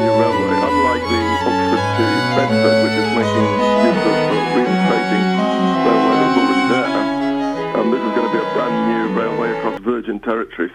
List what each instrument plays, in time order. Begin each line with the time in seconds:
Already playing: cello A2, violin C#5 A5
0.13 viola E4
0.31 cello F#2, viola D4, violin B4 B5
0.50 violin A5
0.68 cello E2, violin B5
1.04 cello F2, viola C#4, violin G#4 C#6
1.23 violin B5
1.41 cello F#2, violin A4 A5
1.77 cello G#2, violin B4 G#5
1.95 violin F#5
2.14 cello B2
2.31 violin F5
2.49 cello A2, viola A3, violin C#5 F#5
2.86 violin A4
3.04 violin G#4
3.21 cello G#2, viola G#3, violin B4 D#5
3.40 violin C#5
3.57 cello G#3, viola B3, violin D#5
3.76 violin E5
3.94 cello D#3, violin A4 F#5
4.30 cello E3, violin G#4 G#5
4.48 violin F#4
4.65 cello F#3, viola C#4, violin F#5
4.84 cello E3
5.03 cello F#3
5.38 cello G#3, viola C4, violin D#5
5.57 cello F#3
5.75 cello E3, violin E5
6.11 cello D#3, violin F#5
6.30 cello C#3
6.66 cello C3
6.85 cello C#3, viola C#4, violin E4 G#5
7.21 violin G#4 E5
7.40 violin D#5
7.57 cello E3, viola G#4, violin B4
7.76 viola F#4
7.94 cello G#3, viola E4
8.12 viola D#4
8.31 cello D#3, viola C#4
8.68 cello E3
9.04 cello F#3, viola B3, violin A4
9.23 cello D#3
9.40 cello E3, viola C#4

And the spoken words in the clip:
new railway. Unlike the Oxford to Bedford, which is making use of uh, reinstating railway that was already there, um, this is going to be a brand new railway across Virgin territory.